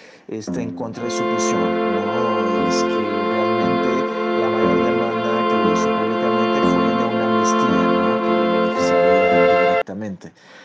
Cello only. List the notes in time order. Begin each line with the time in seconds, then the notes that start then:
0.48 F2
1.54 F2
2.58 F2
3.61 F2
4.63 F2
5.63 F2
6.63 F2
7.68 F2
8.79 F2
9.31 F2